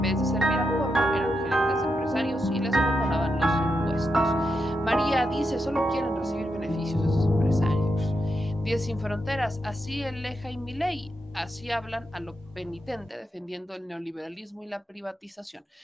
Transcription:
0.00 2.72 C2 medium
0.00 2.79 G2 soft
0.00 0.33 G3 soft
0.00 0.39 D#5 medium
0.00 0.39 G#5 medium
0.00 0.39 C6 medium
0.00 0.41 D#6 medium
0.17 0.59 C4 soft
0.41 0.86 D#4 soft
0.41 0.92 A#5 medium
0.41 0.93 D#6 medium
0.41 0.92 G6 medium
0.41 0.96 A#6 medium
0.69 1.13 A#4 soft
0.95 1.41 G4 soft
0.95 1.49 G#5 medium
0.95 1.49 C#6 medium
0.95 1.49 F6 medium
0.95 1.52 G#6 medium
1.24 1.70 A#4 soft
1.51 2.00 G4 soft
1.51 2.71 G5 medium
1.51 2.71 C6 medium
1.51 2.71 D#6 medium
1.51 2.73 G6 medium
1.82 2.31 D#4 soft
2.11 2.62 C4 soft
2.43 2.75 G3 soft
2.73 7.60 C#2 medium
2.73 3.39 A#5 medium
2.73 3.39 D#6 medium
2.73 3.39 G6 medium
2.73 3.43 A#6 medium
3.08 3.65 G#2 soft
3.42 4.02 E3 soft
3.42 4.12 G#5 medium
3.42 4.12 C#6 medium
3.42 4.12 E6 medium
3.42 4.16 G#6 medium
3.79 4.39 G#3 soft
4.15 4.78 E4 soft
4.15 4.89 E5 medium
4.15 4.89 A#5 medium
4.15 4.89 C#6 medium
4.15 4.93 E6 medium
4.54 5.18 G#4 soft
4.91 5.59 E4 soft
4.91 5.72 D#5 soft
4.91 5.72 G#5 medium
4.91 5.72 C6 soft
4.91 5.75 D#6 medium
5.34 6.02 G#4 soft
5.76 6.49 E4 soft
5.76 7.60 C#5 soft
5.76 7.60 G5 soft
5.76 7.60 A#5 soft
5.76 7.63 C#6 medium
6.22 6.98 G#3 soft
6.69 7.45 E3 soft
6.94 10.32 G#1 soft
7.06 10.43 D#2 soft
7.17 7.64 G#2 soft
7.17 10.55 G#3 soft
7.30 10.67 A#3 soft
7.41 10.79 C4 soft
7.53 10.91 D#4 soft
7.62 11.00 C6 soft

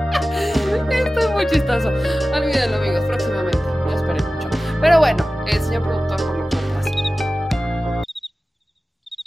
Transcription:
0.00 0.52 D#2 medium
0.00 3.49 A#3 medium
0.00 0.13 D#4 soft
0.00 3.49 D#4 medium
0.00 0.13 G4 soft
0.00 3.49 G4 medium
0.00 0.13 A#4 soft
0.00 3.50 A#4 medium
0.00 0.14 D5 medium
0.00 0.57 F5 medium
0.20 0.46 D#4 soft
0.20 0.47 G4 soft
0.20 0.47 A#4 soft
0.20 0.47 F5 soft
0.20 closed hi-hat medium
0.53 1.52 D2 medium
0.53 0.79 D#4 medium
0.53 0.79 G4 medium
0.53 0.80 A#4 soft
0.53 0.80 D#5 medium
0.53 1.01 D#5 medium
0.53 snare medium
0.53 closed hi-hat medium
0.87 1.13 D#4 medium
0.87 1.13 G4 soft
0.87 1.13 A#4 soft
0.87 1.13 D5 medium
1.06 1.38 D#5 medium
1.19 1.45 D#4 medium
1.19 1.46 G4 soft
1.19 1.46 A#4 soft
1.19 1.46 D5 medium
1.19 closed hi-hat medium
1.39 1.71 C#5 medium
1.53 2.51 C2 medium
1.53 1.79 D#4 soft
1.53 1.79 G4 soft
1.53 1.79 A#4 soft
1.53 1.79 D5 medium
1.53 kick loud
1.53 closed hi-hat medium
1.73 2.04 C5 medium
1.86 2.12 D#4 soft
1.86 2.12 G4 soft
1.86 2.12 A#4 soft
1.86 2.12 D5 soft
2.05 2.53 C#5 medium
2.19 2.45 D#4 soft
2.19 2.45 G4 soft
2.19 2.45 A#4 soft
2.19 2.46 D5 medium
2.19 closed hi-hat medium
2.52 3.51 G1 medium
2.52 2.78 D#4 soft
2.52 2.78 G4 soft
2.52 2.78 A#4 soft
2.52 4.49 C5 medium
2.52 2.79 F5 soft
2.52 snare medium
2.52 closed hi-hat medium
2.85 3.11 D#4 medium
2.85 3.11 G4 soft
2.85 3.11 A#4 soft
2.85 3.12 F5 medium
3.18 3.44 D#4 soft
3.18 3.45 G4 soft
3.18 3.44 A#4 soft
3.18 3.45 D5 medium
3.18 closed hi-hat medium
3.51 4.50 F1 medium
3.51 7.47 G3 medium
3.51 7.47 C4 medium
3.51 3.77 D#4 medium
3.51 7.47 D#4 medium
3.51 3.78 G4 medium
3.51 3.78 A4 medium
3.51 7.47 A4 medium
3.51 3.78 C5 medium
3.51 kick loud
3.51 closed hi-hat medium
3.85 4.11 D#4 medium
3.85 4.11 G4 medium
3.85 4.11 A4 medium
3.85 4.11 C5 medium
4.18 4.44 D#4 medium
4.18 4.44 G4 medium
4.18 4.44 A4 medium
4.18 4.44 C5 medium
4.18 kick medium
4.18 closed hi-hat medium
4.50 5.49 A1 medium
4.50 4.77 D#4 medium
4.50 4.77 G4 medium
4.50 4.77 A4 medium
4.50 4.77 C5 medium
4.50 snare medium
4.50 closed hi-hat medium
4.84 5.10 D#4 medium
4.84 5.10 G4 medium
4.84 5.11 A4 medium
4.84 5.11 C5 medium
5.18 5.43 D#4 medium
5.18 5.44 G4 medium
5.18 5.44 A4 medium
5.18 5.44 D5 medium
5.18 kick medium
5.18 closed hi-hat soft
5.52 6.48 F1 medium
5.52 5.77 D#4 medium
5.52 5.77 G4 medium
5.52 5.77 A4 medium
5.52 5.78 D5 medium
5.52 kick loud
5.52 closed hi-hat medium
5.85 6.10 D#4 medium
5.85 6.10 G4 medium
5.85 6.11 A4 soft
5.85 6.11 D#5 medium
6.18 6.43 D#4 medium
6.18 6.44 G4 medium
6.18 6.44 A4 medium
6.18 6.44 C5 medium
6.18 closed hi-hat medium
6.51 7.48 G1 medium
6.51 6.77 D#4 medium
6.51 6.77 G4 medium
6.51 6.77 A4 medium
6.51 6.77 C5 medium
6.51 snare loud
6.51 closed hi-hat medium
6.85 7.10 D#4 medium
6.85 7.10 G4 soft
6.85 7.10 A4 soft
6.85 7.10 C5 medium
6.85 7.18 G#5 medium
7.18 7.43 D#4 soft
7.18 7.43 G4 soft
7.18 7.43 A4 soft
7.18 7.44 C5 medium
7.18 7.52 G5 medium
7.18 closed hi-hat medium
7.50 8.04 A#1 medium
7.50 8.04 A#3 medium
7.50 8.04 D4 medium
7.50 7.76 D4 medium
7.50 8.04 F4 medium
7.50 7.77 F4 medium
7.50 8.04 G#4 medium
7.50 7.77 G#4 medium
7.50 7.77 C5 medium
7.50 8.04 F5 medium
7.50 kick loud
7.50 closed hi-hat medium
7.85 8.04 D4 medium
7.85 8.04 F4 soft
7.85 8.04 G#4 soft
7.85 8.04 C5 medium

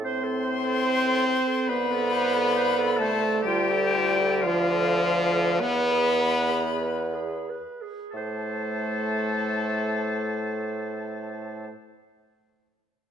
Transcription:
0.00 1.36 A2 medium
0.00 1.71 C4 loud
0.04 0.25 C5 loud
0.04 1.70 C5 loud
0.04 1.69 C6 loud
0.23 0.46 A4 medium
0.44 0.66 C5 medium
0.65 0.85 A4 medium
0.85 1.08 C5 medium
1.07 1.28 A4 medium
1.26 1.49 C5 medium
1.47 1.69 A4 medium
1.67 3.41 C2 loud
1.67 3.01 B3 loud
1.67 2.98 B4 loud
1.67 1.93 C5 medium
1.67 3.00 B5 loud
1.91 2.14 A4 medium
2.13 2.35 C5 medium
2.33 2.55 A4 medium
2.56 2.79 C5 loud
2.78 3.02 A4 loud
2.97 3.44 A3 loud
2.97 3.41 A4 loud
2.97 3.25 C5 medium
2.97 3.44 A5 loud
3.23 3.46 A4 medium
3.42 5.62 D2 loud
3.42 4.46 G3 loud
3.42 4.43 G4 loud
3.42 4.47 G5 loud
3.47 3.72 F4 loud
3.70 3.95 A4 medium
3.94 4.21 F4 medium
4.20 4.45 A4 medium
4.42 5.62 F3 loud
4.42 5.60 F4 loud
4.42 4.74 F4 medium
4.42 5.63 F5 loud
4.72 5.03 A4 medium
5.02 5.34 F4 medium
5.32 5.60 A4 medium
5.59 7.63 E2 loud
5.59 7.46 B3 loud
5.59 7.46 B4 loud
5.59 5.93 B4 medium
5.59 7.47 B5 loud
5.91 6.22 G#4 medium
6.20 6.51 B4 medium
6.50 6.80 G#4 medium
6.81 7.15 B4 medium
7.14 7.51 G#4 medium
7.49 7.83 B4 medium
7.82 8.13 G#4 medium
8.11 11.69 A2 medium
8.11 11.70 A3 loud
8.11 11.67 A4 loud
8.11 11.68 A5 medium
8.16 11.72 C5 loud

